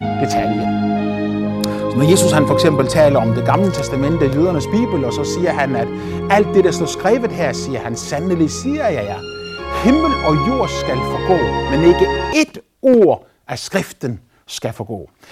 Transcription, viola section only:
0.04 G#3 D#4
1.45 G#3 D#4
2.18 F#3
2.90 F3 A#4
4.41 D#3 G#4
6.09 F3 G#4
9.58 F3 F4
9.86 G#3 C#4
10.11 F3 F4
10.37 G#3 C#4
10.63 F3 F4
10.89 G#3 C#4
11.14 F3 F4
11.39 G#3 C#4
11.64 F3 F4
11.89 G#3 C#4
12.12 F3 F4

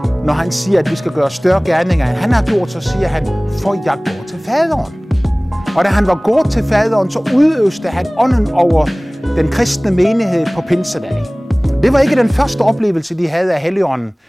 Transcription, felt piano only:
Already playing: G#5 B5
0.03 B2 B3 A4 C#5
0.08 D#5
2.03 B2 B3 A4 C#5
2.08 F#5
2.83 B2 B3 A4 C#5
2.88 F#5
3.23 G#3 D#4 F#4 C5
3.28 G#5
5.26 G#5
5.52 G#5 C6
5.66 C6 D#6
5.92 D#6 F#6
6.06 C6 D#6
6.32 G#5 C6
6.43 C#3 C#4 E4 B4
6.48 D#5
8.43 C#3 C#4 E4 B4
8.48 D#5
9.23 C#3 C#4 E4 G#4
9.28 B4
11.63 C#3 C#4 E4 G#4
11.68 C#5
12.43 C#3 C#4 E4 G#4
12.48 B4

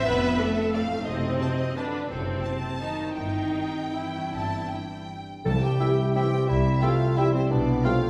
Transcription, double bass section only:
0.07 F1
1.08 F#1
2.11 F#1
3.18 G1
4.33 G1
5.46 C2
6.49 C2
7.51 B1

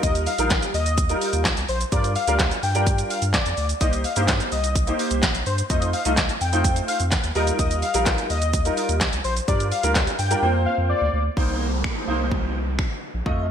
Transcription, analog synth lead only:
0.03 D#5
0.27 F5
0.74 D#5
1.69 C5
1.92 D5
2.16 F5
2.63 G5
3.10 F5
3.34 D5
3.81 D#5
4.05 F5
4.52 D#5
5.46 C5
5.70 D#5
5.93 F5
6.41 G5
6.88 F5
7.35 D#5
7.59 D#5
7.83 F5
8.30 D#5
9.24 C5
9.48 D5
9.72 F5
10.19 G5
10.66 F5
10.90 D5

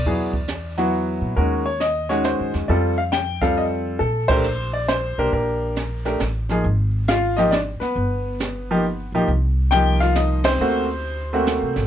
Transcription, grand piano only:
Already playing: D5
0.06 F#3 B3 E4 G#4
0.78 F#3 B3 E4 F#4
1.37 D#3 G#3 C#4 F#4 A#4
1.66 C#5
1.80 D#5
2.09 D#3 G#3 C#4 F#4 C#5
2.25 C5
2.68 G3 C4 F4 A4 D5
2.98 F5
3.12 G5
3.41 G3 C4 F4 A4 F5
3.57 D#5
3.99 A4
4.28 A3 D4 G4 A#4 C5
4.73 D5
4.88 C5
5.18 A#3 D4 G4 A#4
5.33 A#4
6.05 A3 D4 G4 A#4
6.50 F3 A#3 D#4 G#4
7.08 F4 F5
7.37 F3 A#3 D#4 G4 D#5
7.51 D4 D5
7.80 B3 B4
8.71 F3 A#3 D#4 G4
9.15 F3 A#3 D#4 G4
9.71 F3 A#3 D#4 G4 G5
10.00 F4 F5
10.16 D#4 D#5
10.45 C4 C5
10.61 A3 A#3 C4 F#4
11.33 A3 A#3 C4 F#4

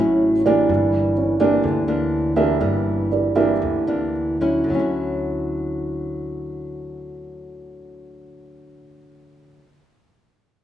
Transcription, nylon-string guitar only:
Already playing: A2
0.00 F#3 C#4 E4
0.46 E3 A#3 D4
0.69 G2
1.40 E3 A#3 D4
1.63 D3
1.88 E3 A#3 D4
2.36 E3 A#3 D4
2.60 G2 E3 A#3 D4
3.35 E3 A#3 D4
3.61 D3
3.87 E3 A#3 D4
4.41 F#3 C#4 E4
4.64 D3
4.70 F#3
4.75 C#4
4.79 E4

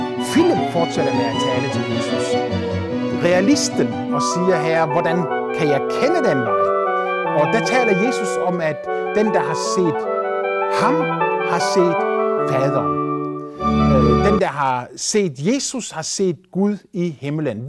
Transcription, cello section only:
0.16 B2
0.36 B2
0.55 B2
0.75 B2
0.94 B2
1.14 B2
1.33 B2
1.52 B2
1.72 A#2
1.91 A#2
2.11 B2
2.31 B2
2.51 F#2
2.70 F#2
2.91 B2
3.11 B2
3.31 B2
3.51 B2
3.71 B2
3.92 B2
13.60 D2

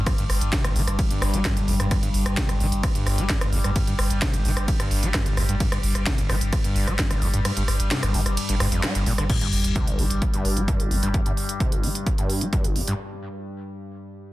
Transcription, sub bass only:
0.18 G1
0.30 G1
0.41 G1
0.64 G1
0.76 G1
0.87 G1
1.11 G1
1.22 G1
1.34 G1
1.57 G1
1.68 G1
1.80 G1
2.03 G1
2.14 G1
2.26 G1
2.49 G1
2.60 G1
2.72 G1
2.95 G1
3.06 G1
3.18 G1
3.41 G1
3.53 G1
3.64 G1
3.88 G1
3.99 G1
4.11 G1
4.34 G1
4.45 G1
4.57 G1
4.80 G1
4.91 G1
5.03 G1
5.26 G1
5.37 G1
5.49 G1
5.72 G1
5.83 G1
5.95 G1
6.18 G1
6.29 G1
6.41 G1
6.64 G1
6.76 G1
6.87 G1
7.11 G1
7.22 G1
7.34 G1
7.57 G1
7.68 G1
7.80 G1
8.03 G1
8.14 G1
8.26 G1
8.49 G1
8.60 G1
8.72 G1
8.95 G1
9.06 G1
9.18 G1
9.41 G1
9.53 G1
9.64 G1
9.87 G1
9.99 G1
10.10 G1
10.34 G1
10.45 G1
10.57 G1
10.80 G1
10.91 G1
11.03 G1

